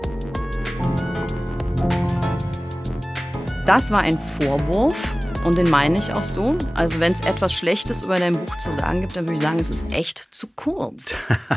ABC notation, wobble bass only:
X:1
M:4/4
L:1/16
Q:"Swing 16ths" 1/4=96
K:F#m
V:1 name="Wobble bass" clef=bass
F,,,3 E,,,3 z2 E,,,4 z4 | z2 E,,, z12 z | F,,,3 E,,,3 z2 E,,,4 z4 | z2 E,,, z8 z3 C,,2 |]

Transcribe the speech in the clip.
Das war ein Vorwurf, und den meine ich auch so. Also wenn es etwas Schlechtes über dein Buch zu sagen gibt, dann würde ich sagen, es ist echt zu kurz.